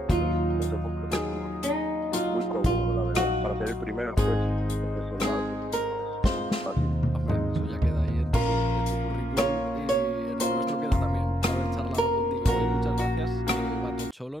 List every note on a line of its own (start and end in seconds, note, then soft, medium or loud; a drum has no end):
0.00 0.12 A#3 medium
0.00 0.11 C#4 medium
0.00 0.10 F4 soft
0.00 0.12 F#4 medium
0.00 0.33 G#4 soft
0.00 0.11 A#4 medium
0.00 0.11 C5 medium
0.00 0.33 C#5 soft
0.09 2.60 D#2 medium
0.09 1.58 A#2 soft
0.09 1.06 F#3 medium
0.09 1.06 D#4 medium
0.09 1.07 F4 medium
0.09 1.68 F4 medium
0.09 kick medium
0.09 closed hi-hat medium
0.62 closed hi-hat soft
1.11 2.08 F#3 medium
1.11 2.08 D#4 medium
1.11 2.09 G#4 medium
1.11 cross-stick medium
1.11 closed hi-hat medium
1.63 2.15 D#4 medium
1.63 closed hi-hat medium
2.12 3.10 F#3 medium
2.12 3.10 D#4 medium
2.12 3.10 F4 medium
2.12 2.65 F4 medium
2.12 closed hi-hat medium
2.40 cross-stick soft
2.64 4.14 A#1 medium
2.64 3.16 F4 medium
2.64 kick medium
2.64 closed hi-hat soft
3.14 4.12 F#3 medium
3.14 4.13 D#4 medium
3.14 4.15 F#4 medium
3.14 4.13 F5 medium
3.14 cross-stick medium
3.14 closed hi-hat medium
3.66 closed hi-hat medium
4.17 6.73 G#1 medium
4.17 5.68 G#2 medium
4.17 5.68 D#3 medium
4.17 5.15 G#3 medium
4.17 5.16 C4 medium
4.17 5.16 D#4 medium
4.17 5.21 G#4 medium
4.17 kick medium
4.17 closed hi-hat medium
4.70 closed hi-hat soft
5.20 6.19 G#3 medium
5.20 6.19 C4 medium
5.20 6.20 D#4 medium
5.20 5.70 G#4 medium
5.20 cross-stick medium
5.20 closed hi-hat medium
5.72 6.25 A#4 medium
5.72 closed hi-hat medium
6.24 7.24 G#3 medium
6.24 7.24 C4 soft
6.24 7.25 F4 medium
6.24 7.79 C5 medium
6.24 kick medium
6.24 snare soft
6.51 snare soft
6.77 7.78 D#2 medium
6.77 high tom medium
7.03 high tom medium
7.28 8.28 G#3 medium
7.28 8.29 C4 soft
7.28 8.29 D#4 medium
7.28 mid tom medium
7.56 mid tom medium
7.82 8.31 D#2 medium
7.82 floor tom medium
8.08 floor tom medium
8.33 10.62 A#1 medium
8.33 9.85 A#2 medium
8.33 9.85 F3 medium
8.33 9.32 A#3 medium
8.33 9.32 C#4 medium
8.33 9.33 F4 medium
8.33 9.37 A#4 medium
8.33 kick medium
8.33 crash medium
8.86 closed hi-hat medium
9.37 10.35 A#3 medium
9.37 10.35 C#4 medium
9.37 10.36 F4 medium
9.37 9.88 C#5 medium
9.37 cross-stick medium
9.37 closed hi-hat medium
9.89 10.40 C#5 medium
9.89 closed hi-hat medium
10.40 10.89 A#3 medium
10.40 10.90 C#4 medium
10.40 10.90 F4 medium
10.40 11.39 C5 medium
10.40 closed hi-hat medium
10.67 cross-stick soft
10.91 12.42 F1 medium
10.91 11.41 A#3 medium
10.91 11.41 C#4 soft
10.91 11.41 F4 medium
10.91 kick medium
10.91 closed hi-hat medium
11.43 12.41 A#3 medium
11.43 11.50 C4 soft
11.43 12.41 F4 medium
11.43 cross-stick loud
11.43 closed hi-hat medium
11.50 12.44 C#4 medium
11.94 12.47 A#4 medium
11.94 closed hi-hat medium
12.45 14.11 A#1 medium
12.45 13.95 A#2 medium
12.45 13.43 A#3 medium
12.45 13.43 C#4 medium
12.45 13.44 F#4 medium
12.45 13.00 A#4 medium
12.45 kick loud
12.45 closed hi-hat medium
12.98 14.11 F#4 medium
12.98 closed hi-hat medium
13.47 14.11 A#3 medium
13.47 14.11 C#4 medium
13.47 14.11 F#4 medium
13.47 cross-stick medium
13.47 closed hi-hat medium
13.99 closed hi-hat medium